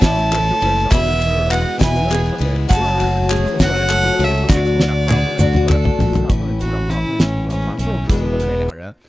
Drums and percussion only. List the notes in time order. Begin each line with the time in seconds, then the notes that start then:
0.02 kick, snare, ride, shaker
0.17 clap, shaker
0.33 clap, ride
0.47 clap
0.62 ride
0.77 clap
0.91 kick, clap, ride, shaker
1.07 clap
1.22 clap, ride
1.51 clap, ride
1.81 kick, snare, ride, shaker
1.96 clap, shaker
2.12 clap, ride
2.27 clap
2.41 ride
2.56 clap
2.71 kick, clap, ride, shaker
2.87 clap
3.00 clap, ride
3.30 clap, ride
3.60 kick, snare, ride, shaker
3.75 clap, shaker
3.90 clap, ride
4.05 clap
4.20 ride
4.36 clap
4.49 kick, snare, clap, shaker
4.65 shaker
4.80 snare, shaker
5.09 clap, high tom
5.39 mid tom, shaker
5.54 clap, mid tom
5.69 clap, mid tom
5.85 clap, floor tom
6.00 floor tom, shaker
6.14 clap, floor tom, shaker
6.30 kick, closed hi-hat
6.61 closed hi-hat
6.91 closed hi-hat
7.20 snare, closed hi-hat
7.50 closed hi-hat
7.79 closed hi-hat
8.10 kick, closed hi-hat
8.40 closed hi-hat